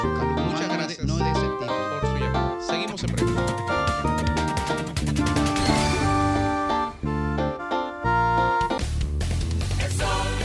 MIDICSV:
0, 0, Header, 1, 5, 480
1, 0, Start_track
1, 0, Key_signature, -2, "minor"
1, 0, Tempo, 333148
1, 50, Time_signature, 3, 2, 24, 8
1, 12649, End_track
2, 0, Start_track
2, 0, Title_t, "Bandoneon"
2, 0, Program_c, 0, 23
2, 43, Note_on_c, 0, 67, 73
2, 44, Note_on_c, 0, 72, 86
2, 280, Note_off_c, 0, 67, 0
2, 302, Note_on_c, 0, 70, 80
2, 304, Note_on_c, 0, 67, 60
2, 306, Note_off_c, 0, 72, 0
2, 518, Note_off_c, 0, 67, 0
2, 529, Note_on_c, 0, 63, 48
2, 540, Note_off_c, 0, 70, 0
2, 552, Note_on_c, 0, 67, 62
2, 620, Note_on_c, 0, 69, 48
2, 626, Note_off_c, 0, 63, 0
2, 638, Note_off_c, 0, 67, 0
2, 721, Note_on_c, 0, 63, 61
2, 730, Note_off_c, 0, 69, 0
2, 731, Note_on_c, 0, 67, 77
2, 1212, Note_off_c, 0, 63, 0
2, 1218, Note_off_c, 0, 67, 0
2, 1727, Note_on_c, 0, 67, 67
2, 1732, Note_on_c, 0, 70, 79
2, 1939, Note_off_c, 0, 67, 0
2, 1962, Note_on_c, 0, 67, 68
2, 1963, Note_on_c, 0, 72, 70
2, 1964, Note_off_c, 0, 70, 0
2, 2312, Note_off_c, 0, 67, 0
2, 2335, Note_on_c, 0, 77, 57
2, 2351, Note_off_c, 0, 72, 0
2, 2429, Note_off_c, 0, 77, 0
2, 2438, Note_on_c, 0, 72, 66
2, 2440, Note_on_c, 0, 75, 91
2, 2875, Note_off_c, 0, 72, 0
2, 2916, Note_on_c, 0, 69, 75
2, 2917, Note_on_c, 0, 74, 90
2, 2923, Note_off_c, 0, 75, 0
2, 3141, Note_off_c, 0, 69, 0
2, 3166, Note_off_c, 0, 74, 0
2, 3174, Note_on_c, 0, 69, 65
2, 3179, Note_on_c, 0, 72, 86
2, 3355, Note_off_c, 0, 69, 0
2, 3370, Note_on_c, 0, 65, 62
2, 3377, Note_on_c, 0, 69, 60
2, 3403, Note_off_c, 0, 72, 0
2, 4063, Note_off_c, 0, 65, 0
2, 4067, Note_off_c, 0, 69, 0
2, 4600, Note_on_c, 0, 69, 81
2, 4622, Note_on_c, 0, 65, 53
2, 4813, Note_off_c, 0, 65, 0
2, 4825, Note_on_c, 0, 70, 76
2, 4835, Note_on_c, 0, 65, 66
2, 4850, Note_off_c, 0, 69, 0
2, 5292, Note_off_c, 0, 65, 0
2, 5301, Note_on_c, 0, 77, 105
2, 5315, Note_on_c, 0, 74, 75
2, 5336, Note_off_c, 0, 70, 0
2, 5772, Note_off_c, 0, 74, 0
2, 5814, Note_off_c, 0, 77, 0
2, 5820, Note_on_c, 0, 75, 85
2, 5825, Note_on_c, 0, 70, 78
2, 6053, Note_off_c, 0, 70, 0
2, 6075, Note_off_c, 0, 75, 0
2, 6081, Note_on_c, 0, 74, 85
2, 6086, Note_on_c, 0, 70, 71
2, 6292, Note_off_c, 0, 70, 0
2, 6311, Note_off_c, 0, 74, 0
2, 6319, Note_on_c, 0, 67, 49
2, 6330, Note_on_c, 0, 70, 67
2, 6979, Note_off_c, 0, 67, 0
2, 6985, Note_off_c, 0, 70, 0
2, 7494, Note_on_c, 0, 62, 59
2, 7499, Note_on_c, 0, 65, 86
2, 7705, Note_off_c, 0, 62, 0
2, 7713, Note_on_c, 0, 67, 71
2, 7730, Note_off_c, 0, 65, 0
2, 7733, Note_on_c, 0, 62, 66
2, 8168, Note_off_c, 0, 62, 0
2, 8206, Note_off_c, 0, 67, 0
2, 8216, Note_on_c, 0, 66, 72
2, 8236, Note_on_c, 0, 62, 51
2, 8552, Note_off_c, 0, 62, 0
2, 8569, Note_off_c, 0, 66, 0
2, 8582, Note_on_c, 0, 69, 86
2, 8590, Note_on_c, 0, 66, 65
2, 8680, Note_off_c, 0, 66, 0
2, 8680, Note_on_c, 0, 67, 92
2, 8686, Note_off_c, 0, 69, 0
2, 8690, Note_on_c, 0, 62, 68
2, 9849, Note_off_c, 0, 67, 0
2, 9854, Note_off_c, 0, 62, 0
2, 10158, Note_on_c, 0, 65, 58
2, 10177, Note_on_c, 0, 69, 92
2, 10603, Note_off_c, 0, 65, 0
2, 10646, Note_on_c, 0, 62, 54
2, 10651, Note_on_c, 0, 67, 68
2, 10661, Note_off_c, 0, 69, 0
2, 10871, Note_off_c, 0, 62, 0
2, 10897, Note_off_c, 0, 67, 0
2, 10928, Note_on_c, 0, 62, 65
2, 10934, Note_on_c, 0, 65, 82
2, 11121, Note_off_c, 0, 62, 0
2, 11135, Note_off_c, 0, 65, 0
2, 11156, Note_on_c, 0, 65, 69
2, 11160, Note_on_c, 0, 62, 66
2, 11578, Note_off_c, 0, 65, 0
2, 11579, Note_off_c, 0, 62, 0
2, 11584, Note_on_c, 0, 70, 110
2, 11600, Note_on_c, 0, 65, 75
2, 12473, Note_off_c, 0, 70, 0
2, 12481, Note_off_c, 0, 65, 0
2, 12649, End_track
3, 0, Start_track
3, 0, Title_t, "Hollow-body jazz guitar"
3, 0, Program_c, 1, 26
3, 69, Note_on_c, 1, 67, 81
3, 294, Note_off_c, 1, 67, 0
3, 313, Note_on_c, 1, 67, 84
3, 523, Note_off_c, 1, 67, 0
3, 560, Note_on_c, 1, 63, 69
3, 636, Note_off_c, 1, 63, 0
3, 642, Note_on_c, 1, 65, 52
3, 734, Note_off_c, 1, 65, 0
3, 763, Note_on_c, 1, 63, 67
3, 1234, Note_off_c, 1, 63, 0
3, 1733, Note_on_c, 1, 67, 73
3, 1942, Note_off_c, 1, 67, 0
3, 1972, Note_on_c, 1, 67, 82
3, 2318, Note_off_c, 1, 67, 0
3, 2332, Note_on_c, 1, 74, 64
3, 2420, Note_off_c, 1, 74, 0
3, 2444, Note_on_c, 1, 72, 71
3, 2879, Note_off_c, 1, 72, 0
3, 2934, Note_on_c, 1, 69, 77
3, 3151, Note_off_c, 1, 69, 0
3, 3180, Note_on_c, 1, 69, 76
3, 3382, Note_off_c, 1, 69, 0
3, 3405, Note_on_c, 1, 65, 65
3, 4082, Note_off_c, 1, 65, 0
3, 4634, Note_on_c, 1, 65, 69
3, 4835, Note_off_c, 1, 65, 0
3, 4852, Note_on_c, 1, 65, 61
3, 5301, Note_off_c, 1, 65, 0
3, 5331, Note_on_c, 1, 74, 59
3, 5780, Note_off_c, 1, 74, 0
3, 5833, Note_on_c, 1, 70, 75
3, 6057, Note_off_c, 1, 70, 0
3, 6079, Note_on_c, 1, 70, 74
3, 6282, Note_on_c, 1, 67, 69
3, 6288, Note_off_c, 1, 70, 0
3, 6960, Note_off_c, 1, 67, 0
3, 7470, Note_on_c, 1, 62, 69
3, 7692, Note_off_c, 1, 62, 0
3, 7726, Note_on_c, 1, 62, 72
3, 8164, Note_off_c, 1, 62, 0
3, 8185, Note_on_c, 1, 62, 68
3, 8525, Note_off_c, 1, 62, 0
3, 8545, Note_on_c, 1, 66, 77
3, 8650, Note_on_c, 1, 62, 89
3, 8656, Note_off_c, 1, 66, 0
3, 9834, Note_off_c, 1, 62, 0
3, 12649, End_track
4, 0, Start_track
4, 0, Title_t, "Five-string banjo"
4, 0, Program_c, 2, 105
4, 534, Note_on_c, 2, 67, 72
4, 539, Note_on_c, 2, 58, 70
4, 543, Note_on_c, 2, 63, 57
4, 549, Note_on_c, 2, 65, 51
4, 785, Note_off_c, 2, 58, 0
4, 785, Note_off_c, 2, 63, 0
4, 785, Note_off_c, 2, 65, 0
4, 785, Note_off_c, 2, 67, 0
4, 1001, Note_on_c, 2, 58, 64
4, 1006, Note_on_c, 2, 63, 50
4, 1008, Note_on_c, 2, 67, 67
4, 1012, Note_on_c, 2, 65, 55
4, 1252, Note_off_c, 2, 58, 0
4, 1254, Note_off_c, 2, 63, 0
4, 1256, Note_off_c, 2, 65, 0
4, 1257, Note_off_c, 2, 67, 0
4, 1944, Note_on_c, 2, 55, 67
4, 1944, Note_on_c, 2, 60, 59
4, 1949, Note_on_c, 2, 67, 64
4, 1954, Note_on_c, 2, 63, 62
4, 2195, Note_off_c, 2, 60, 0
4, 2196, Note_off_c, 2, 55, 0
4, 2198, Note_off_c, 2, 67, 0
4, 2200, Note_off_c, 2, 63, 0
4, 2418, Note_on_c, 2, 55, 62
4, 2422, Note_on_c, 2, 60, 54
4, 2425, Note_on_c, 2, 67, 64
4, 2432, Note_on_c, 2, 63, 64
4, 2670, Note_off_c, 2, 60, 0
4, 2671, Note_off_c, 2, 55, 0
4, 2672, Note_off_c, 2, 63, 0
4, 2673, Note_off_c, 2, 67, 0
4, 3375, Note_on_c, 2, 67, 73
4, 3384, Note_on_c, 2, 57, 51
4, 3388, Note_on_c, 2, 60, 46
4, 3400, Note_on_c, 2, 65, 56
4, 3633, Note_off_c, 2, 60, 0
4, 3633, Note_off_c, 2, 67, 0
4, 3634, Note_off_c, 2, 57, 0
4, 3635, Note_off_c, 2, 65, 0
4, 3875, Note_on_c, 2, 57, 68
4, 3875, Note_on_c, 2, 67, 72
4, 3883, Note_on_c, 2, 60, 54
4, 3886, Note_on_c, 2, 65, 65
4, 4125, Note_off_c, 2, 57, 0
4, 4126, Note_off_c, 2, 65, 0
4, 4127, Note_off_c, 2, 60, 0
4, 4127, Note_off_c, 2, 67, 0
4, 4864, Note_on_c, 2, 60, 58
4, 4864, Note_on_c, 2, 65, 54
4, 4870, Note_on_c, 2, 62, 57
4, 4871, Note_on_c, 2, 70, 69
4, 5108, Note_off_c, 2, 65, 0
4, 5109, Note_off_c, 2, 60, 0
4, 5110, Note_off_c, 2, 62, 0
4, 5112, Note_off_c, 2, 70, 0
4, 5345, Note_on_c, 2, 60, 55
4, 5354, Note_on_c, 2, 65, 61
4, 5361, Note_on_c, 2, 62, 50
4, 5362, Note_on_c, 2, 70, 58
4, 5592, Note_off_c, 2, 60, 0
4, 5592, Note_off_c, 2, 62, 0
4, 5594, Note_off_c, 2, 65, 0
4, 5594, Note_off_c, 2, 70, 0
4, 6296, Note_on_c, 2, 67, 54
4, 6300, Note_on_c, 2, 58, 62
4, 6305, Note_on_c, 2, 70, 71
4, 6308, Note_on_c, 2, 63, 49
4, 6545, Note_off_c, 2, 58, 0
4, 6546, Note_off_c, 2, 67, 0
4, 6547, Note_off_c, 2, 63, 0
4, 6549, Note_off_c, 2, 70, 0
4, 6768, Note_on_c, 2, 67, 55
4, 6769, Note_on_c, 2, 58, 67
4, 6773, Note_on_c, 2, 70, 68
4, 6778, Note_on_c, 2, 63, 58
4, 7015, Note_off_c, 2, 58, 0
4, 7016, Note_off_c, 2, 63, 0
4, 7018, Note_off_c, 2, 67, 0
4, 7018, Note_off_c, 2, 70, 0
4, 7724, Note_on_c, 2, 57, 61
4, 7724, Note_on_c, 2, 67, 60
4, 7729, Note_on_c, 2, 69, 71
4, 7730, Note_on_c, 2, 62, 61
4, 7968, Note_off_c, 2, 57, 0
4, 7969, Note_off_c, 2, 67, 0
4, 7969, Note_off_c, 2, 69, 0
4, 7971, Note_off_c, 2, 62, 0
4, 8194, Note_on_c, 2, 57, 71
4, 8200, Note_on_c, 2, 62, 55
4, 8203, Note_on_c, 2, 66, 62
4, 8204, Note_on_c, 2, 69, 65
4, 8442, Note_off_c, 2, 57, 0
4, 8443, Note_off_c, 2, 62, 0
4, 8445, Note_off_c, 2, 69, 0
4, 8446, Note_off_c, 2, 66, 0
4, 9146, Note_on_c, 2, 58, 59
4, 9151, Note_on_c, 2, 67, 54
4, 9159, Note_on_c, 2, 62, 60
4, 9159, Note_on_c, 2, 69, 74
4, 9403, Note_off_c, 2, 58, 0
4, 9406, Note_off_c, 2, 67, 0
4, 9409, Note_off_c, 2, 62, 0
4, 9410, Note_off_c, 2, 69, 0
4, 9642, Note_on_c, 2, 67, 61
4, 9650, Note_on_c, 2, 58, 73
4, 9652, Note_on_c, 2, 62, 69
4, 9653, Note_on_c, 2, 69, 84
4, 9901, Note_off_c, 2, 62, 0
4, 9903, Note_off_c, 2, 58, 0
4, 9903, Note_off_c, 2, 67, 0
4, 9907, Note_off_c, 2, 69, 0
4, 10627, Note_on_c, 2, 60, 57
4, 10637, Note_on_c, 2, 65, 46
4, 10637, Note_on_c, 2, 69, 73
4, 10641, Note_on_c, 2, 62, 50
4, 10881, Note_off_c, 2, 60, 0
4, 10881, Note_off_c, 2, 62, 0
4, 10882, Note_off_c, 2, 69, 0
4, 10883, Note_off_c, 2, 65, 0
4, 11107, Note_on_c, 2, 60, 71
4, 11114, Note_on_c, 2, 62, 59
4, 11116, Note_on_c, 2, 65, 60
4, 11124, Note_on_c, 2, 69, 71
4, 11358, Note_off_c, 2, 60, 0
4, 11359, Note_off_c, 2, 62, 0
4, 11362, Note_off_c, 2, 65, 0
4, 11365, Note_off_c, 2, 69, 0
4, 12061, Note_on_c, 2, 60, 62
4, 12069, Note_on_c, 2, 65, 62
4, 12073, Note_on_c, 2, 70, 75
4, 12075, Note_on_c, 2, 62, 57
4, 12306, Note_off_c, 2, 60, 0
4, 12308, Note_off_c, 2, 62, 0
4, 12308, Note_off_c, 2, 65, 0
4, 12309, Note_off_c, 2, 70, 0
4, 12536, Note_on_c, 2, 60, 81
4, 12542, Note_on_c, 2, 62, 75
4, 12544, Note_on_c, 2, 65, 71
4, 12549, Note_on_c, 2, 70, 78
4, 12649, Note_off_c, 2, 60, 0
4, 12649, Note_off_c, 2, 62, 0
4, 12649, Note_off_c, 2, 65, 0
4, 12649, Note_off_c, 2, 70, 0
4, 12649, End_track
5, 0, Start_track
5, 0, Title_t, "Picked electric bass"
5, 0, Program_c, 3, 34
5, 50, Note_on_c, 3, 39, 69
5, 675, Note_off_c, 3, 39, 0
5, 1485, Note_on_c, 3, 36, 70
5, 2099, Note_off_c, 3, 36, 0
5, 2916, Note_on_c, 3, 36, 67
5, 3539, Note_off_c, 3, 36, 0
5, 4362, Note_on_c, 3, 34, 74
5, 4995, Note_off_c, 3, 34, 0
5, 5831, Note_on_c, 3, 39, 78
5, 6448, Note_off_c, 3, 39, 0
5, 7232, Note_on_c, 3, 38, 73
5, 7854, Note_off_c, 3, 38, 0
5, 8190, Note_on_c, 3, 38, 90
5, 8500, Note_off_c, 3, 38, 0
5, 8661, Note_on_c, 3, 31, 66
5, 9297, Note_off_c, 3, 31, 0
5, 10132, Note_on_c, 3, 38, 79
5, 10766, Note_off_c, 3, 38, 0
5, 11589, Note_on_c, 3, 34, 69
5, 12203, Note_off_c, 3, 34, 0
5, 12649, End_track
0, 0, End_of_file